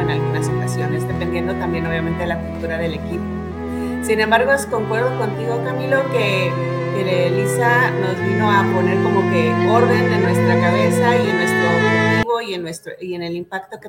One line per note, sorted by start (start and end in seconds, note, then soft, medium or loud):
0.00 1.11 B2 medium
0.00 0.51 D#3 soft
0.00 0.51 D#4 soft
0.00 0.49 G#4 medium
0.47 1.10 F#3 soft
0.47 1.08 F#4 soft
0.47 1.09 F#4 soft
1.09 4.50 E2 soft
1.09 1.74 E3 soft
1.09 1.73 B3 soft
1.09 2.31 F#4 soft
1.72 2.34 G#3 soft
1.72 2.31 E4 soft
2.30 2.94 E3 soft
2.30 3.48 G#3 soft
2.30 2.90 E4 soft
2.91 3.53 G#3 soft
2.91 3.14 E4 soft
3.12 3.53 F#4 soft
3.51 4.15 E3 soft
3.51 4.12 B3 soft
3.51 3.93 G#4 soft
3.92 4.34 A4 soft
4.13 4.73 G#3 soft
4.13 4.71 A3 soft
4.33 4.72 G#4 soft
4.72 5.84 C3 soft
4.72 5.36 E4 soft
4.72 6.00 G4 medium
5.35 6.53 E3 soft
5.35 5.99 D4 soft
5.98 6.97 C3 soft
5.98 6.57 E4 soft
5.98 7.12 C5 medium
6.56 7.62 E3 soft
6.56 7.10 F4 soft
7.11 8.05 C3 medium
7.11 7.66 G4 medium
7.11 8.17 B4 medium
7.64 8.17 E3 soft
7.64 11.26 F4 medium
8.17 9.10 A2 medium
8.17 8.69 F3 soft
8.17 8.72 A4 medium
8.70 9.73 F3 soft
8.70 9.24 G4 medium
9.23 10.14 A2 medium
9.23 9.76 F4 medium
9.74 10.73 F3 medium
9.74 9.94 G4 medium
9.92 10.27 A4 medium
10.25 11.14 A2 medium
10.25 10.62 B4 medium
10.60 10.92 C5 medium
10.76 11.25 F3 medium
10.93 11.26 B4 medium
11.26 12.23 A2 medium
11.26 12.23 E3 medium
11.26 11.81 F#4 medium
11.26 12.23 A4 loud
11.82 12.23 E4 medium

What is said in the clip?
En algunas ocasiones, dependiendo también obviamente de la cultura del equipo. Sin embargo, concuerdo contigo, Camilo, que, que Elisa nos vino a poner como que orden en nuestra cabeza y en nuestro objetivo y en, nuestro, y en el impacto que